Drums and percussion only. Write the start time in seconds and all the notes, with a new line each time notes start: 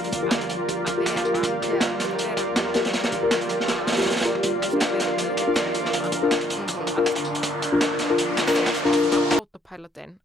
0.04 closed hi-hat
0.12 closed hi-hat, tambourine
0.31 snare, closed hi-hat, tambourine
0.41 closed hi-hat
0.49 closed hi-hat, tambourine
0.69 kick, closed hi-hat, tambourine
0.86 kick, closed hi-hat, tambourine
1.06 kick, snare, closed hi-hat, tambourine
1.16 kick, snare, closed hi-hat
1.25 tambourine
1.34 kick, closed hi-hat
1.43 kick, closed hi-hat, tambourine
1.62 kick, closed hi-hat, tambourine
1.80 snare, closed hi-hat, tambourine
2.00 snare, closed hi-hat, tambourine
2.19 closed hi-hat, tambourine
2.37 kick, snare, closed hi-hat, tambourine
2.56 snare, closed hi-hat, tambourine
2.66 snare
2.74 snare, closed hi-hat, tambourine
2.85 snare, closed hi-hat
2.93 snare, closed hi-hat, tambourine
3.04 snare, closed hi-hat
3.12 closed hi-hat, tambourine
3.31 snare, closed hi-hat, tambourine
3.41 closed hi-hat
3.49 closed hi-hat, tambourine
3.60 snare
3.68 snare, closed hi-hat, tambourine
3.87 snare, closed hi-hat, tambourine
3.92 snare, closed hi-hat
3.97 snare, closed hi-hat
4.02 snare, closed hi-hat
4.05 snare, closed hi-hat
4.10 snare, closed hi-hat
4.16 snare, closed hi-hat
4.20 snare, closed hi-hat
4.24 kick, closed hi-hat, tambourine
4.35 kick
4.43 kick, closed hi-hat, tambourine
4.62 kick, closed hi-hat, tambourine
4.80 snare, closed hi-hat, tambourine
5.00 snare, closed hi-hat, tambourine
5.18 closed hi-hat, tambourine
5.37 kick, snare, closed hi-hat, tambourine
5.56 snare, closed hi-hat, tambourine
5.66 snare
5.74 closed hi-hat, tambourine
5.85 snare
5.93 kick, closed hi-hat, tambourine
6.04 closed hi-hat
6.12 closed hi-hat, tambourine
6.31 snare, closed hi-hat, tambourine
6.41 closed hi-hat
6.50 closed hi-hat, tambourine
6.68 kick, closed hi-hat, tambourine
6.87 kick, closed hi-hat, tambourine
7.06 kick, snare, closed hi-hat, tambourine
7.15 kick, snare, closed hi-hat
7.25 tambourine
7.35 kick, closed hi-hat
7.43 kick, closed hi-hat, tambourine
7.62 kick, closed hi-hat, tambourine
7.81 snare, closed hi-hat, tambourine
7.99 snare, closed hi-hat, tambourine
8.18 closed hi-hat, tambourine
8.37 snare, closed hi-hat, tambourine
8.47 snare, closed hi-hat, tambourine
8.55 snare, closed hi-hat, tambourine
8.66 snare, closed hi-hat, tambourine
8.74 closed hi-hat, tambourine
8.85 snare
8.93 kick, closed hi-hat, tambourine
9.03 closed hi-hat
9.12 closed hi-hat, tambourine
9.31 snare, closed hi-hat, tambourine